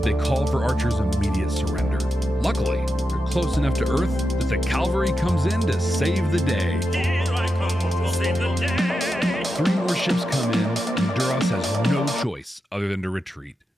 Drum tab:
HH |x-xxx-xxx-xxx-xx|x-xxx-xxx-xxx-xx|x-xxx-xxx-xxx-xx|x-xxx-xxx-xxx-xx|
SD |----------------|----------------|----------------|----------------|

HH |x-xxx-xxx-xxx-xx|x-oxx-oxx-oxx-ox|x-oxx-oxx-oxx-ox|
SD |----------------|o---o---o---o---|o---o---o---o---|